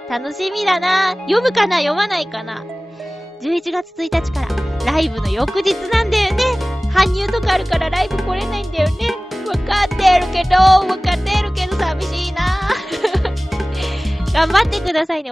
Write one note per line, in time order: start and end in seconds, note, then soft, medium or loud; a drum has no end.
0.00 3.22 D#4 medium
0.00 3.22 G#4 medium
0.00 4.11 G#4 medium
0.00 3.22 C#5 medium
0.00 2.09 F5 medium
0.00 0.45 F6 medium
0.52 2.10 F#3 medium
0.52 0.68 A#5 medium
0.89 1.00 A#5 medium
1.19 1.36 G#5 medium
1.56 1.67 A#5 medium
1.87 1.99 G#5 medium
2.10 3.22 E3 medium
2.69 2.80 E5 medium
3.00 3.16 D#5 medium
3.00 3.22 F#5 medium
4.12 4.44 C#2 loud
4.12 4.23 C#4 medium
4.12 4.23 D#4 medium
4.12 4.23 F4 medium
4.12 4.23 G#4 medium
4.12 11.33 G#4 medium
4.12 4.23 A#4 loud
4.12 4.29 C6 medium
4.12 4.29 D#6 loud
4.12 kick loud
4.12 cross-stick medium
4.12 closed hi-hat medium
4.12 impact medium
4.32 9.31 F5 medium
4.32 open hi-hat loud
4.50 5.11 C#2 medium
4.50 4.78 C#4 medium
4.50 4.78 D#4 medium
4.50 4.78 F4 medium
4.50 4.78 G#4 medium
4.50 4.78 A#4 medium
4.50 4.61 C6 medium
4.50 4.61 D#6 medium
4.50 cross-stick medium
4.50 closed hi-hat medium
4.58 cross-stick loud
4.58 closed hi-hat medium
4.80 4.90 C#4 medium
4.80 4.90 D#4 medium
4.80 4.90 F4 medium
4.80 4.90 G#4 medium
4.80 4.90 A#4 medium
4.80 4.96 A#5 medium
4.80 4.96 C#6 loud
4.80 open hi-hat loud
5.03 closed hi-hat medium
5.17 5.33 G#1 medium
5.17 5.28 C6 medium
5.17 5.28 D#6 medium
5.25 kick loud
5.25 open hi-hat loud
5.40 5.46 G#1 medium
5.40 closed hi-hat soft
5.48 5.60 A#5 medium
5.48 5.60 C#6 medium
5.48 cross-stick loud
5.48 closed hi-hat medium
5.70 5.80 C#4 medium
5.70 5.80 D#4 medium
5.70 5.80 F4 medium
5.70 5.80 G#4 medium
5.70 5.80 A#4 loud
5.70 open hi-hat loud
5.85 closed hi-hat medium
5.93 6.24 C#2 loud
5.93 6.08 C#4 medium
5.93 6.08 D#4 medium
5.93 6.08 F4 medium
5.93 6.08 G#4 medium
5.93 6.08 A#4 loud
5.93 kick loud
5.93 cross-stick medium
5.93 closed hi-hat medium
6.16 open hi-hat loud
6.30 6.80 C#2 medium
6.30 6.59 C#4 medium
6.30 6.59 D#4 medium
6.30 6.59 F4 medium
6.30 6.59 G#4 medium
6.30 6.59 A#4 loud
6.30 6.41 G#5 medium
6.30 6.41 C6 medium
6.30 kick medium
6.30 cross-stick medium
6.30 closed hi-hat medium
6.30 claves medium
6.38 cross-stick loud
6.38 closed hi-hat medium
6.53 open hi-hat medium
6.61 6.71 C#4 loud
6.61 6.71 D#4 medium
6.61 6.71 F4 medium
6.61 6.71 G#4 medium
6.61 6.71 A#4 loud
6.61 6.77 A#5 medium
6.61 6.77 C#6 medium
6.61 open hi-hat loud
6.83 6.94 C#2 medium
6.83 closed hi-hat medium
6.98 7.04 A#1 loud
6.98 7.67 C#6 medium
6.98 7.67 F6 medium
7.06 7.70 G#1 loud
7.06 kick loud
7.06 open hi-hat loud
7.21 closed hi-hat soft
7.28 cross-stick loud
7.28 closed hi-hat medium
7.43 7.49 C#4 medium
7.43 7.49 D#4 medium
7.43 7.49 F4 medium
7.43 7.49 G#4 medium
7.43 7.49 A#4 loud
7.43 kick loud
7.51 7.61 C#4 medium
7.51 7.61 D#4 medium
7.51 7.61 F4 medium
7.51 7.61 G#4 medium
7.51 7.61 A#4 medium
7.51 open hi-hat loud
7.66 closed hi-hat medium
7.73 8.05 F#1 loud
7.73 7.83 A#3 medium
7.73 7.83 C#4 medium
7.73 14.88 D#4 medium
7.73 7.83 F4 medium
7.73 7.83 F#4 medium
7.73 7.83 A#4 loud
7.73 7.90 A#5 medium
7.73 7.90 C#6 loud
7.73 kick loud
7.73 cross-stick medium
7.73 closed hi-hat medium
7.96 open hi-hat loud
8.11 8.72 F#1 medium
8.11 8.39 A#3 medium
8.11 8.39 C#4 medium
8.11 8.39 F4 medium
8.11 8.39 F#4 medium
8.11 8.39 A#4 medium
8.11 8.22 A#5 medium
8.11 8.22 C#6 medium
8.11 cross-stick medium
8.11 closed hi-hat medium
8.19 cross-stick loud
8.19 closed hi-hat medium
8.41 8.51 A#3 medium
8.41 8.51 C#4 medium
8.41 8.51 F4 medium
8.41 8.51 F#4 medium
8.41 8.51 A#4 medium
8.41 8.57 A#5 medium
8.41 8.57 C#6 loud
8.41 open hi-hat loud
8.64 closed hi-hat medium
8.78 8.93 F#2 medium
8.78 8.89 A#5 medium
8.78 8.89 C#6 medium
8.86 kick loud
8.86 open hi-hat loud
9.01 9.07 C#2 medium
9.01 closed hi-hat soft
9.09 9.21 G#5 medium
9.09 9.21 C6 medium
9.09 cross-stick loud
9.09 closed hi-hat medium
9.31 9.41 B3 medium
9.31 9.41 D#4 medium
9.31 9.41 E4 medium
9.31 9.41 F#4 medium
9.31 9.41 G#4 loud
9.31 open hi-hat loud
9.46 closed hi-hat medium
9.54 9.85 E1 loud
9.54 9.69 B3 medium
9.54 9.69 D#4 medium
9.54 9.69 E4 medium
9.54 9.69 F#4 medium
9.54 9.69 G#4 loud
9.54 11.34 F#5 medium
9.54 kick loud
9.54 cross-stick medium
9.54 closed hi-hat medium
9.76 open hi-hat loud
9.91 10.41 E1 medium
9.91 10.20 B3 medium
9.91 10.20 D#4 medium
9.91 10.20 E4 medium
9.91 10.20 F#4 medium
9.91 10.20 G#4 medium
9.91 10.02 G#5 medium
9.91 10.02 B5 medium
9.91 kick medium
9.91 cross-stick medium
9.91 closed hi-hat medium
9.91 claves medium
9.99 cross-stick loud
9.99 closed hi-hat medium
10.14 open hi-hat medium
10.21 10.32 B3 loud
10.21 10.32 D#4 medium
10.21 10.32 E4 medium
10.21 10.32 F#4 medium
10.21 10.32 G#4 loud
10.21 10.38 E5 medium
10.21 10.38 G#5 loud
10.21 cross-stick soft
10.21 open hi-hat loud
10.44 10.55 E1 medium
10.44 closed hi-hat medium
10.59 10.65 B1 loud
10.59 11.28 D#5 medium
10.59 11.28 F#5 medium
10.67 10.78 B1 medium
10.67 kick loud
10.67 open hi-hat loud
10.81 10.91 B3 loud
10.81 10.91 D#4 medium
10.81 10.91 E4 medium
10.81 10.91 F#4 medium
10.81 10.91 G#4 loud
10.81 closed hi-hat soft
10.89 cross-stick loud
10.89 closed hi-hat medium
11.04 11.32 B3 medium
11.04 11.32 D#4 medium
11.04 11.32 E4 medium
11.04 11.32 F#4 medium
11.04 11.32 G#4 medium
11.04 kick loud
11.12 11.30 B1 loud
11.12 open hi-hat loud
11.26 closed hi-hat medium
11.34 11.66 C#2 loud
11.34 11.44 C#4 medium
11.34 11.44 D#4 medium
11.34 11.44 F4 medium
11.34 14.88 G#4 medium
11.34 11.44 G#4 medium
11.34 11.44 A#4 loud
11.34 11.51 C6 medium
11.34 11.51 D#6 loud
11.34 kick loud
11.34 cross-stick medium
11.34 closed hi-hat medium
11.34 shekere soft
11.57 open hi-hat loud
11.57 shekere loud
11.71 12.33 C#2 medium
11.71 12.00 C#4 medium
11.71 12.00 D#4 medium
11.71 12.00 F4 medium
11.71 12.00 G#4 medium
11.71 12.00 A#4 medium
11.71 11.82 C6 medium
11.71 11.82 D#6 medium
11.71 cross-stick medium
11.71 closed hi-hat medium
11.71 shekere soft
11.79 cross-stick loud
11.79 closed hi-hat medium
11.79 shekere soft
11.93 14.88 F5 medium
12.01 12.12 C#4 medium
12.01 12.12 D#4 medium
12.01 12.12 F4 medium
12.01 12.12 G#4 medium
12.01 12.12 A#4 medium
12.01 12.18 A#5 medium
12.01 12.18 C#6 loud
12.01 open hi-hat loud
12.01 shekere medium
12.17 shekere medium
12.24 closed hi-hat medium
12.24 shekere soft
12.39 12.54 G#1 medium
12.39 12.50 C6 medium
12.39 12.50 D#6 medium
12.47 kick loud
12.47 open hi-hat loud
12.47 shekere loud
12.62 12.68 G#1 medium
12.62 closed hi-hat soft
12.62 shekere medium
12.69 12.81 A#5 medium
12.69 12.81 C#6 medium
12.69 cross-stick loud
12.69 closed hi-hat medium
12.69 shekere soft
12.92 13.02 C#4 medium
12.92 13.02 D#4 medium
12.92 13.02 F4 medium
12.92 13.02 G#4 medium
12.92 13.02 A#4 loud
12.92 open hi-hat loud
12.92 shekere loud
13.07 closed hi-hat medium
13.07 shekere medium
13.15 13.46 C#2 loud
13.15 13.30 C#4 medium
13.15 13.30 D#4 medium
13.15 13.30 F4 medium
13.15 13.30 G#4 medium
13.15 13.30 A#4 loud
13.15 kick loud
13.15 cross-stick medium
13.15 closed hi-hat medium
13.15 shekere soft
13.37 open hi-hat loud
13.37 shekere medium
13.52 14.02 C#2 medium
13.52 13.81 C#4 medium
13.52 13.81 D#4 medium
13.52 13.81 F4 medium
13.52 13.81 G#4 medium
13.52 13.81 A#4 medium
13.52 13.63 G#5 medium
13.52 13.63 C6 medium
13.52 kick medium
13.52 cross-stick medium
13.52 closed hi-hat medium
13.52 claves medium
13.52 shekere medium
13.60 cross-stick loud
13.60 closed hi-hat medium
13.60 shekere soft
13.75 open hi-hat medium
13.82 13.92 C#4 loud
13.82 13.92 D#4 medium
13.82 13.92 F4 medium
13.82 13.92 G#4 medium
13.82 13.92 A#4 loud
13.82 13.99 A#5 medium
13.82 13.99 C#6 medium
13.82 open hi-hat loud
13.82 shekere loud
13.98 shekere medium
14.05 14.16 C#2 loud
14.05 closed hi-hat medium
14.05 shekere soft
14.20 14.26 A#1 loud
14.20 14.88 C#6 medium
14.20 14.88 F6 medium
14.27 14.88 G#1 loud
14.27 kick loud
14.27 open hi-hat loud
14.27 shekere medium
14.42 closed hi-hat soft
14.42 shekere medium
14.50 cross-stick loud
14.50 closed hi-hat medium
14.50 shekere soft
14.65 14.71 C#4 medium
14.65 14.71 D#4 medium
14.65 14.71 F4 medium
14.65 14.71 G#4 medium
14.65 14.71 A#4 loud
14.65 kick loud
14.72 14.83 C#4 medium
14.72 14.83 D#4 medium
14.72 14.83 F4 medium
14.72 14.83 G#4 medium
14.72 14.83 A#4 medium
14.72 open hi-hat loud
14.72 shekere medium